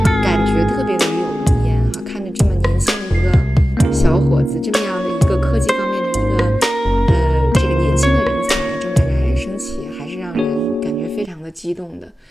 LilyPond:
<<
  \new Staff \with { instrumentName = "Celesta" } { \time 4/4 \key des \major \tempo 4 = 64 f'''4~ f'''16 r4. r16 aes'''16 c''''8.~ | c''''8 r2. r8 | c''''4 bes'''4~ bes'''16 r4. r16 | }
  \new Staff \with { instrumentName = "Clean electric guitar" } { \time 4/4 \key des \major aes'2 r2 | r4 des''4 c''4 bes'4 | c''8 des''2. r8 | }
  \new Staff \with { instrumentName = "Tine electric piano" } { \time 4/4 \key des \major <aes c' f' ges' bes'>1 | <bes des' ees' f' bes'>1 | <bes des' ees' f' bes'>2. <bes d' fis' aes' cis''>4 | }
  \new Staff \with { instrumentName = "Analog synth bass" } { \clef bass \time 4/4 \key des \major aes,,8. bes,,16 r8 bes,,8 r8 ges,,8 r16 f,,16 c,8 | des,8. c,16 r8 c,8 r8 aes,,8 r16 ges,,16 c,8 | des,8. c,16 r8 c,8 r2 | }
  \new DrumStaff \with { instrumentName = "Drums" } \drummode { \time 4/4 <hh bd>4 <hh sn>8 <hh bd>8 hh8 <hh bd>16 ss16 <hh sn>8 bd16 bd16 | <hh bd>4 <hh sn>8 <hh bd>8 hh8 hh16 ss16 <hh sn>8 bd8 | <hh bd>8. ss16 <hh sn>8 <hh bd>8 r4 r4 | }
>>